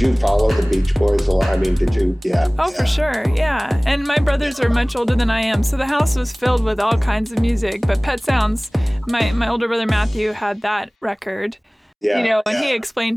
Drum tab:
CC |----------------|----------------|----------------|----------------|
HH |xxoxxxoxxxoxxxox|xx-xxx-xxx-xxx-x|xx-xxx-xxx-xxx-x|xx-xxx-xxx-xxx-x|
CP |----x-------x---|----------------|----------------|----------------|
SD |----------------|----------------|----------------|----------------|
BD |o---o---o---o---|o---o---o---o---|o---o---o---o---|o---o---o---o---|

CC |----------------|------x---------|----------------|
HH |xx-xxx-xxx-xxx-x|----------------|----------------|
CP |----------------|----------------|----------------|
SD |----------------|o---------------|----------------|
BD |o---o---o---o---|o-----o---------|----------------|